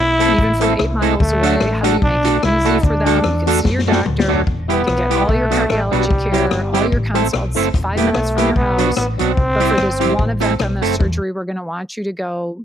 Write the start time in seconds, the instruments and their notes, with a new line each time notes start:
Already playing: trombone E4
0.00 fingered electric bass B1
0.19 clean electric guitar A3 C4 E4 A4, tonewheel organ C4 E4 A4, closed hi-hat
0.38 fingered electric bass A1, kick
0.60 clean electric guitar A3 C4 E4 A4, tonewheel organ C4 E4 A4, closed hi-hat
0.79 fingered electric bass C2, cross-stick
1.01 clean electric guitar A3 C4 E4 A4, tonewheel organ C4 E4 A4, closed hi-hat
1.20 fingered electric bass D2, trombone A3, kick
1.42 clean electric guitar A3 D4 F#4 A4, tonewheel organ D4 F#4 A4, closed hi-hat
1.60 fingered electric bass A1, cross-stick
1.83 clean electric guitar A3 D4 F#4 A4, tonewheel organ D4 F#4 A4, closed hi-hat
2.02 fingered electric bass B1, trombone D4, kick
2.24 clean electric guitar A3 D4 F#4 A4, tonewheel organ D4 F#4 A4, closed hi-hat
2.43 fingered electric bass C2, trombone E4, cross-stick
2.65 clean electric guitar A3 D4 F#4 A4, tonewheel organ D4 F#4 A4, closed hi-hat
2.83 fingered electric bass D2, trombone D4, kick
3.05 clean electric guitar A3 D4 F#4 A4, tonewheel organ D4 F#4 A4, closed hi-hat
3.24 fingered electric bass E2, cross-stick
3.46 clean electric guitar A3 D4 F#4 A4, tonewheel organ D4 F#4 A4, closed hi-hat
3.65 fingered electric bass F#2, kick, snare
3.79 snare
3.87 clean electric guitar A3 D4 F#4 A4, tonewheel organ D4 F#4 A4
3.92 snare
4.06 fingered electric bass D2, mid tom
4.20 snare
4.27 clean electric guitar A3 D4 F#4 A4, tonewheel organ D4 F#4 A4
4.33 floor tom
4.47 fingered electric bass E1, kick
4.68 clean electric guitar G3 B3 E4 G4, trombone B3, tonewheel organ E4 G4 B4, closed hi-hat
4.87 fingered electric bass B1, cross-stick
5.10 clean electric guitar G3 B3 E4 G4, tonewheel organ E4 G4 B4, closed hi-hat
5.29 fingered electric bass B1, trombone A3, kick
5.50 clean electric guitar F#3 B3 D4 F#4, tonewheel organ D4 F#4 B4, closed hi-hat
5.69 fingered electric bass A1, trombone A3, tonewheel organ F#4 B4, muted clean electric guitar stroke, cross-stick
5.91 fingered electric bass B1, clean electric guitar F#3 B3 D4 F#4, trombone G3, tonewheel organ D4 F#4 B4, closed hi-hat
6.11 fingered electric bass C2, kick
6.32 clean electric guitar G3 C4 E4 G4, tonewheel organ E4 G4 C5, closed hi-hat
6.51 fingered electric bass G1, cross-stick
6.73 clean electric guitar G3 C4 E4 G4, tonewheel organ E4 G4 C5, closed hi-hat
6.92 fingered electric bass A1, kick
7.14 clean electric guitar A3 C4 E4 A4, tonewheel organ E4 A4 C5, closed hi-hat
7.32 fingered electric bass B1, tonewheel organ A4 C5, muted clean electric guitar stroke, cross-stick
7.54 fingered electric bass F#1, clean electric guitar A3 C4 E4 A4, tonewheel organ E4 A4 C5, open hi-hat
7.74 fingered electric bass E1, kick, hi-hat pedal
7.95 clean electric guitar G3 B3 E4 G4, trombone A3, tonewheel organ E4 G4 B4, closed hi-hat
8.15 fingered electric bass B1, cross-stick
8.37 clean electric guitar G3 B3 E4 G4, tonewheel organ E4 G4 B4, cross-stick, closed hi-hat
8.56 fingered electric bass B1, trombone B3, kick
8.77 clean electric guitar F#3 B3 D4 F#4, tonewheel organ D4 F#4 B4, closed hi-hat
8.96 fingered electric bass A1, trombone B3, tonewheel organ F#4 B4, muted clean electric guitar stroke, cross-stick
9.18 fingered electric bass B1, clean electric guitar F#3 B3 D4 F#4, trombone C4, tonewheel organ D4 F#4 B4, closed hi-hat
9.37 fingered electric bass C2, kick
9.59 clean electric guitar G3 C4 E4 G4, tonewheel organ E4 G4 C5, closed hi-hat
9.78 fingered electric bass G1, cross-stick
10.00 clean electric guitar G3 C4 E4 G4, tonewheel organ E4 G4 C5, closed hi-hat
10.19 fingered electric bass A1, kick
10.40 clean electric guitar A3 C4 E4 A4, tonewheel organ E4 A4 C5, closed hi-hat
10.59 fingered electric bass B1, tonewheel organ A4 C5, muted clean electric guitar stroke, cross-stick
10.81 fingered electric bass F#1, clean electric guitar A3 C4 E4 A4, tonewheel organ E4 A4 C5, closed hi-hat
11.01 fingered electric bass E2, kick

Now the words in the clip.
even from eight miles away? How do you make it easy for them? You can see your doctor, can get all your cardiology care, all your consults five minutes from your house. But for this one event on this surgery, we're going to want you to go